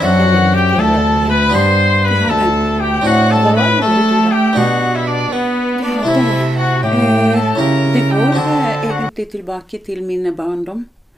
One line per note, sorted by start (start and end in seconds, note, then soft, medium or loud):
0.00 0.75 F#2 medium
0.00 0.78 F#2 medium
0.00 1.48 C4 medium
0.00 1.49 D4 soft
0.00 0.55 F#4 loud
0.00 1.49 A4 soft
0.00 0.55 F#5 medium
0.54 0.81 G4 medium
0.54 0.80 G5 medium
0.79 1.50 D2 medium
0.79 1.56 D2 medium
0.79 1.29 A4 medium
0.79 1.31 A5 medium
1.29 1.54 B4 medium
1.29 1.56 B5 medium
1.49 2.99 B3 soft
1.49 3.00 D4 soft
1.49 3.01 G4 soft
1.54 2.25 G2 medium
1.54 2.29 G2 medium
1.54 2.05 C5 medium
1.54 2.06 C6 medium
2.04 2.30 B4 medium
2.04 2.32 B5 medium
2.29 3.04 D2 medium
2.29 3.02 D2 medium
2.29 2.82 A4 medium
2.29 2.80 A5 medium
2.80 3.05 G4 medium
2.80 3.08 G5 medium
3.01 4.51 C4 soft
3.01 4.51 D4 medium
3.01 4.52 F#4 soft
3.01 3.32 F#4 medium
3.06 3.80 A2 medium
3.06 3.78 A2 medium
3.06 3.33 F#5 medium
3.31 3.56 A4 medium
3.31 3.55 A5 medium
3.56 3.81 B4 loud
3.56 3.81 B5 medium
3.81 4.58 A3 medium
3.81 4.53 A3 medium
3.81 4.33 A4 medium
3.81 4.31 A5 medium
4.32 4.58 G4 medium
4.32 4.58 G5 medium
4.53 5.32 B2 medium
4.53 5.32 B3 soft
4.53 6.02 D4 soft
4.53 4.97 F#4 medium
4.53 6.03 G4 soft
4.53 4.96 F#5 medium
4.57 5.28 B2 medium
4.94 5.06 E4 medium
4.94 5.08 E5 medium
5.07 5.34 D4 medium
5.07 5.33 D5 medium
5.32 5.82 B3 medium
5.32 6.06 B3 medium
5.32 6.04 B3 medium
5.32 5.84 B4 medium
5.82 6.09 D4 medium
5.82 6.07 D5 medium
6.03 7.53 A3 soft
6.03 7.54 E4 soft
6.03 7.55 A4 soft
6.07 6.84 C3 medium
6.07 6.79 C3 soft
6.07 6.43 E4 medium
6.07 6.57 E5 medium
6.58 6.83 F#4 medium
6.58 6.82 F#5 medium
6.83 7.59 A2 medium
6.83 7.56 A2 soft
6.83 7.33 G4 medium
6.83 7.35 G5 medium
7.34 7.59 A4 medium
7.34 7.59 A5 medium
7.55 8.38 C#3 medium
7.55 8.32 C#4 soft
7.55 8.33 E4 soft
7.55 8.34 G4 soft
7.55 8.12 A#5 medium
7.60 8.33 C#3 soft
7.60 8.13 A#4 medium
8.10 8.39 G4 medium
8.10 8.38 G5 medium
8.32 9.09 C4 soft
8.32 9.09 D4 soft
8.32 9.09 F#4 soft
8.32 8.91 A5 medium
8.37 9.09 D3 medium
8.37 9.09 D3 soft
8.37 8.92 A4 medium
8.89 9.09 F#4 medium
8.89 9.09 F#5 soft